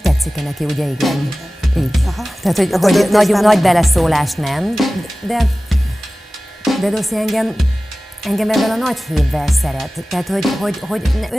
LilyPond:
\new DrumStaff \with { instrumentName = "Drums" } \drummode { \time 12/8 \tempo 4. = 64 <bd cymr>8 cymr8 cymr8 <cymr sn>8 cymr8 <bd cymr>8 <bd cymr>8 cymr8 cymr8 <cymr sn>8 cymr8 <cymr sn>8 | <bd cymr>8 cymr8 cymr8 <cymr sn>8 cymr8 <bd cymr>8 <bd cymr>8 cymr8 cymr8 <cymr sn>8 cymr8 cymr8 | <bd cymr>8 cymr8 cymr8 <cymr sn>8 cymr8 <bd cymr>8 <bd cymr>8 cymr8 cymr8 <cymr sn>8 cymr8 <bd cymr sn>8 | }